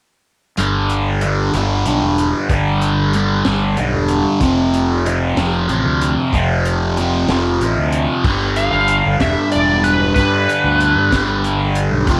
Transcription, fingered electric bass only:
0, 0, Header, 1, 2, 480
1, 0, Start_track
1, 0, Tempo, 638978
1, 435, Time_signature, 6, 3, 24, 8
1, 9157, End_track
2, 0, Start_track
2, 0, Title_t, "Fingered electric bass"
2, 0, Program_c, 0, 33
2, 435, Note_on_c, 0, 31, 71
2, 1125, Note_off_c, 0, 31, 0
2, 1159, Note_on_c, 0, 31, 87
2, 1380, Note_off_c, 0, 31, 0
2, 1395, Note_on_c, 0, 35, 68
2, 1506, Note_off_c, 0, 35, 0
2, 1515, Note_on_c, 0, 28, 73
2, 1737, Note_off_c, 0, 28, 0
2, 1872, Note_on_c, 0, 31, 79
2, 2564, Note_off_c, 0, 31, 0
2, 2600, Note_on_c, 0, 31, 90
2, 2820, Note_off_c, 0, 31, 0
2, 2838, Note_on_c, 0, 35, 79
2, 2948, Note_off_c, 0, 35, 0
2, 2960, Note_on_c, 0, 28, 74
2, 3180, Note_off_c, 0, 28, 0
2, 3314, Note_on_c, 0, 29, 75
2, 4005, Note_off_c, 0, 29, 0
2, 4032, Note_on_c, 0, 29, 83
2, 4256, Note_off_c, 0, 29, 0
2, 4277, Note_on_c, 0, 33, 78
2, 4387, Note_off_c, 0, 33, 0
2, 4394, Note_on_c, 0, 38, 74
2, 4617, Note_off_c, 0, 38, 0
2, 4756, Note_on_c, 0, 29, 73
2, 5446, Note_off_c, 0, 29, 0
2, 5474, Note_on_c, 0, 29, 100
2, 5697, Note_off_c, 0, 29, 0
2, 5715, Note_on_c, 0, 33, 78
2, 5826, Note_off_c, 0, 33, 0
2, 5836, Note_on_c, 0, 38, 78
2, 6057, Note_off_c, 0, 38, 0
2, 6189, Note_on_c, 0, 31, 93
2, 6525, Note_off_c, 0, 31, 0
2, 6555, Note_on_c, 0, 31, 81
2, 6776, Note_off_c, 0, 31, 0
2, 6805, Note_on_c, 0, 31, 74
2, 6908, Note_off_c, 0, 31, 0
2, 6912, Note_on_c, 0, 28, 85
2, 7024, Note_off_c, 0, 28, 0
2, 7172, Note_on_c, 0, 28, 77
2, 7612, Note_off_c, 0, 28, 0
2, 7633, Note_on_c, 0, 43, 87
2, 7855, Note_off_c, 0, 43, 0
2, 7994, Note_on_c, 0, 38, 83
2, 8215, Note_off_c, 0, 38, 0
2, 8230, Note_on_c, 0, 43, 74
2, 8342, Note_off_c, 0, 43, 0
2, 8356, Note_on_c, 0, 31, 106
2, 8923, Note_off_c, 0, 31, 0
2, 8949, Note_on_c, 0, 35, 87
2, 9061, Note_off_c, 0, 35, 0
2, 9069, Note_on_c, 0, 29, 98
2, 9157, Note_off_c, 0, 29, 0
2, 9157, End_track
0, 0, End_of_file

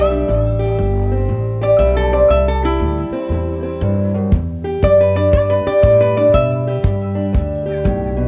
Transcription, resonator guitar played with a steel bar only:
0, 0, Header, 1, 2, 480
1, 0, Start_track
1, 0, Key_signature, 1, "minor"
1, 0, Tempo, 504626
1, 270, Time_signature, 4, 2, 24, 8
1, 7875, End_track
2, 0, Start_track
2, 0, Title_t, "Resonator guitar played with a steel bar"
2, 0, Program_c, 0, 25
2, 0, Note_on_c, 0, 76, 93
2, 883, Note_off_c, 0, 76, 0
2, 1548, Note_on_c, 0, 74, 105
2, 1700, Note_on_c, 0, 76, 89
2, 1704, Note_off_c, 0, 74, 0
2, 1860, Note_off_c, 0, 76, 0
2, 1869, Note_on_c, 0, 69, 95
2, 2024, Note_off_c, 0, 69, 0
2, 2026, Note_on_c, 0, 74, 87
2, 2183, Note_off_c, 0, 74, 0
2, 2191, Note_on_c, 0, 76, 102
2, 2345, Note_off_c, 0, 76, 0
2, 2359, Note_on_c, 0, 69, 90
2, 2510, Note_off_c, 0, 69, 0
2, 2519, Note_on_c, 0, 64, 96
2, 3916, Note_off_c, 0, 64, 0
2, 4602, Note_on_c, 0, 74, 104
2, 4751, Note_off_c, 0, 74, 0
2, 4762, Note_on_c, 0, 71, 88
2, 4910, Note_on_c, 0, 74, 100
2, 4911, Note_off_c, 0, 71, 0
2, 5059, Note_off_c, 0, 74, 0
2, 5071, Note_on_c, 0, 74, 104
2, 5225, Note_off_c, 0, 74, 0
2, 5230, Note_on_c, 0, 71, 99
2, 5385, Note_off_c, 0, 71, 0
2, 5390, Note_on_c, 0, 74, 84
2, 5528, Note_off_c, 0, 74, 0
2, 5539, Note_on_c, 0, 74, 91
2, 5699, Note_off_c, 0, 74, 0
2, 5713, Note_on_c, 0, 71, 100
2, 5866, Note_off_c, 0, 71, 0
2, 5870, Note_on_c, 0, 74, 93
2, 6025, Note_off_c, 0, 74, 0
2, 6030, Note_on_c, 0, 76, 98
2, 7431, Note_off_c, 0, 76, 0
2, 7875, End_track
0, 0, End_of_file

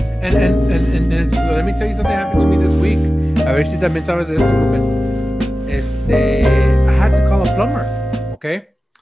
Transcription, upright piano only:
0, 0, Header, 1, 2, 480
1, 0, Start_track
1, 0, Key_signature, -4, "major"
1, 0, Tempo, 1020408
1, 145, Time_signature, 4, 2, 24, 8
1, 3936, End_track
2, 0, Start_track
2, 0, Title_t, "Upright piano"
2, 0, Program_c, 0, 0
2, 0, Control_c, 0, 64, 127
2, 0, Note_on_c, 0, 51, 46
2, 0, Note_on_c, 0, 58, 45
2, 0, Note_on_c, 0, 59, 44
2, 0, Note_on_c, 0, 66, 53
2, 0, Note_on_c, 0, 73, 67
2, 142, Note_off_c, 0, 51, 0
2, 143, Note_off_c, 0, 58, 0
2, 147, Note_on_c, 0, 49, 39
2, 150, Note_off_c, 0, 59, 0
2, 150, Control_c, 0, 64, 0
2, 150, Note_on_c, 0, 58, 39
2, 152, Note_on_c, 0, 48, 38
2, 153, Note_on_c, 0, 68, 46
2, 154, Note_off_c, 0, 66, 0
2, 162, Note_off_c, 0, 73, 0
2, 162, Note_on_c, 0, 75, 72
2, 228, Control_c, 0, 64, 127
2, 615, Note_off_c, 0, 75, 0
2, 640, Note_on_c, 0, 77, 74
2, 962, Note_on_c, 0, 79, 80
2, 963, Note_on_c, 0, 73, 57
2, 968, Note_off_c, 0, 77, 0
2, 1098, Note_off_c, 0, 58, 0
2, 1098, Note_on_c, 0, 51, 53
2, 1105, Note_off_c, 0, 49, 0
2, 1105, Note_on_c, 0, 58, 50
2, 1107, Note_off_c, 0, 48, 0
2, 1108, Note_off_c, 0, 68, 0
2, 1110, Control_c, 0, 64, 0
2, 1113, Note_on_c, 0, 61, 49
2, 1121, Note_on_c, 0, 67, 54
2, 1188, Control_c, 0, 64, 127
2, 1595, Note_on_c, 0, 75, 64
2, 1605, Note_off_c, 0, 79, 0
2, 1893, Note_off_c, 0, 73, 0
2, 2056, Note_off_c, 0, 51, 0
2, 2058, Note_off_c, 0, 58, 0
2, 2058, Note_off_c, 0, 67, 0
2, 2060, Note_on_c, 0, 48, 48
2, 2062, Note_on_c, 0, 56, 45
2, 2064, Note_off_c, 0, 61, 0
2, 2065, Note_on_c, 0, 58, 43
2, 2065, Note_on_c, 0, 67, 58
2, 2066, Control_c, 0, 64, 0
2, 2071, Note_on_c, 0, 72, 58
2, 2071, Note_on_c, 0, 77, 74
2, 2080, Note_off_c, 0, 75, 0
2, 2136, Control_c, 0, 64, 127
2, 2852, Note_off_c, 0, 58, 0
2, 2859, Note_on_c, 0, 58, 37
2, 2866, Note_on_c, 0, 60, 35
2, 2872, Note_on_c, 0, 70, 47
2, 2882, Note_on_c, 0, 75, 74
2, 2894, Note_off_c, 0, 77, 0
2, 3004, Note_off_c, 0, 72, 0
2, 3030, Note_off_c, 0, 75, 0
2, 3031, Note_off_c, 0, 67, 0
2, 3034, Note_on_c, 0, 72, 73
2, 3038, Note_on_c, 0, 67, 57
2, 3351, Note_on_c, 0, 75, 66
2, 3362, Note_off_c, 0, 72, 0
2, 3491, Note_off_c, 0, 75, 0
2, 3510, Note_on_c, 0, 77, 65
2, 3936, Note_off_c, 0, 48, 0
2, 3936, Note_off_c, 0, 56, 0
2, 3936, Note_off_c, 0, 58, 0
2, 3936, Note_off_c, 0, 60, 0
2, 3936, Note_off_c, 0, 67, 0
2, 3936, Note_off_c, 0, 70, 0
2, 3936, Note_off_c, 0, 77, 0
2, 3936, End_track
0, 0, End_of_file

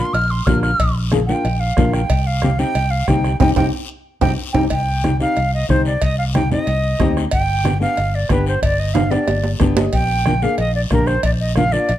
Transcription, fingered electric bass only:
0, 0, Header, 1, 2, 480
1, 0, Start_track
1, 0, Key_signature, -3, "minor"
1, 0, Tempo, 326442
1, 1170, Time_signature, 4, 2, 24, 8
1, 17624, End_track
2, 0, Start_track
2, 0, Title_t, "Fingered electric bass"
2, 0, Program_c, 0, 33
2, 201, Note_on_c, 0, 34, 101
2, 589, Note_off_c, 0, 34, 0
2, 689, Note_on_c, 0, 34, 98
2, 1073, Note_off_c, 0, 34, 0
2, 1164, Note_on_c, 0, 34, 96
2, 1934, Note_off_c, 0, 34, 0
2, 2125, Note_on_c, 0, 34, 98
2, 2511, Note_off_c, 0, 34, 0
2, 2610, Note_on_c, 0, 34, 92
2, 2994, Note_off_c, 0, 34, 0
2, 3090, Note_on_c, 0, 36, 89
2, 3858, Note_off_c, 0, 36, 0
2, 4046, Note_on_c, 0, 36, 104
2, 4431, Note_off_c, 0, 36, 0
2, 4529, Note_on_c, 0, 36, 100
2, 4913, Note_off_c, 0, 36, 0
2, 5007, Note_on_c, 0, 36, 98
2, 5187, Note_off_c, 0, 36, 0
2, 5241, Note_on_c, 0, 36, 100
2, 5424, Note_off_c, 0, 36, 0
2, 6203, Note_on_c, 0, 36, 97
2, 6385, Note_off_c, 0, 36, 0
2, 6679, Note_on_c, 0, 36, 90
2, 6863, Note_off_c, 0, 36, 0
2, 6926, Note_on_c, 0, 36, 97
2, 7695, Note_off_c, 0, 36, 0
2, 7896, Note_on_c, 0, 36, 91
2, 8278, Note_off_c, 0, 36, 0
2, 8376, Note_on_c, 0, 36, 84
2, 8758, Note_off_c, 0, 36, 0
2, 8853, Note_on_c, 0, 36, 86
2, 9620, Note_off_c, 0, 36, 0
2, 9812, Note_on_c, 0, 36, 108
2, 10195, Note_off_c, 0, 36, 0
2, 10288, Note_on_c, 0, 38, 83
2, 10673, Note_off_c, 0, 38, 0
2, 10776, Note_on_c, 0, 31, 87
2, 11541, Note_off_c, 0, 31, 0
2, 11734, Note_on_c, 0, 31, 100
2, 12116, Note_off_c, 0, 31, 0
2, 12205, Note_on_c, 0, 31, 81
2, 12590, Note_off_c, 0, 31, 0
2, 12679, Note_on_c, 0, 31, 93
2, 13451, Note_off_c, 0, 31, 0
2, 13639, Note_on_c, 0, 31, 96
2, 14027, Note_off_c, 0, 31, 0
2, 14121, Note_on_c, 0, 31, 84
2, 14508, Note_off_c, 0, 31, 0
2, 14606, Note_on_c, 0, 34, 91
2, 15375, Note_off_c, 0, 34, 0
2, 15561, Note_on_c, 0, 34, 107
2, 15948, Note_off_c, 0, 34, 0
2, 16037, Note_on_c, 0, 34, 90
2, 16425, Note_off_c, 0, 34, 0
2, 16518, Note_on_c, 0, 34, 90
2, 17289, Note_off_c, 0, 34, 0
2, 17488, Note_on_c, 0, 34, 99
2, 17624, Note_off_c, 0, 34, 0
2, 17624, End_track
0, 0, End_of_file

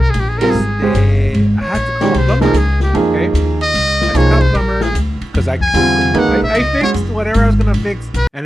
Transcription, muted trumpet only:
0, 0, Header, 1, 2, 480
1, 0, Start_track
1, 0, Tempo, 400267
1, 1620, Time_signature, 4, 2, 24, 8
1, 9922, End_track
2, 0, Start_track
2, 0, Title_t, "Muted trumpet"
2, 0, Program_c, 0, 59
2, 0, Note_on_c, 0, 70, 91
2, 123, Note_on_c, 0, 68, 68
2, 141, Note_off_c, 0, 70, 0
2, 238, Note_on_c, 0, 67, 75
2, 256, Note_off_c, 0, 68, 0
2, 345, Note_on_c, 0, 68, 68
2, 363, Note_off_c, 0, 67, 0
2, 453, Note_on_c, 0, 70, 89
2, 471, Note_off_c, 0, 68, 0
2, 601, Note_on_c, 0, 68, 69
2, 619, Note_off_c, 0, 70, 0
2, 1310, Note_off_c, 0, 68, 0
2, 1947, Note_on_c, 0, 73, 79
2, 2614, Note_on_c, 0, 72, 75
2, 2632, Note_off_c, 0, 73, 0
2, 2892, Note_off_c, 0, 72, 0
2, 2899, Note_on_c, 0, 70, 77
2, 3084, Note_on_c, 0, 68, 79
2, 3102, Note_off_c, 0, 70, 0
2, 3385, Note_off_c, 0, 68, 0
2, 3392, Note_on_c, 0, 67, 69
2, 3537, Note_off_c, 0, 67, 0
2, 4345, Note_on_c, 0, 75, 112
2, 5002, Note_on_c, 0, 73, 94
2, 5020, Note_off_c, 0, 75, 0
2, 5291, Note_on_c, 0, 72, 81
2, 5309, Note_off_c, 0, 73, 0
2, 5475, Note_on_c, 0, 70, 73
2, 5493, Note_off_c, 0, 72, 0
2, 5786, Note_on_c, 0, 68, 81
2, 5804, Note_off_c, 0, 70, 0
2, 5943, Note_off_c, 0, 68, 0
2, 6742, Note_on_c, 0, 80, 113
2, 7416, Note_on_c, 0, 78, 85
2, 7434, Note_off_c, 0, 80, 0
2, 7707, Note_off_c, 0, 78, 0
2, 7714, Note_on_c, 0, 76, 80
2, 7896, Note_on_c, 0, 75, 86
2, 7914, Note_off_c, 0, 76, 0
2, 8183, Note_off_c, 0, 75, 0
2, 8190, Note_on_c, 0, 73, 88
2, 8283, Note_off_c, 0, 73, 0
2, 9799, Note_on_c, 0, 71, 83
2, 9922, Note_off_c, 0, 71, 0
2, 9922, End_track
0, 0, End_of_file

